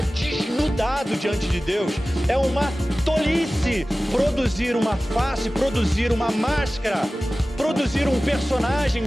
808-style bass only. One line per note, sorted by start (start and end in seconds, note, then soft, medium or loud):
0.00 0.21 D2 loud
0.59 0.76 F1 loud
0.77 0.94 F1 loud
1.32 1.49 G1 medium
1.50 1.67 D#1 loud
2.06 2.78 C#2 loud
2.80 3.15 A#1 medium
3.53 3.70 C#2 loud
3.72 4.44 D#1 medium
4.46 4.62 G1 loud
5.01 5.73 F1 loud
5.74 6.10 D2 medium
6.48 6.64 F1 loud
6.66 6.83 F1 loud
7.21 7.38 G1 medium
7.40 7.56 D#1 loud
7.95 8.67 C#2 loud
8.69 9.04 A#1 medium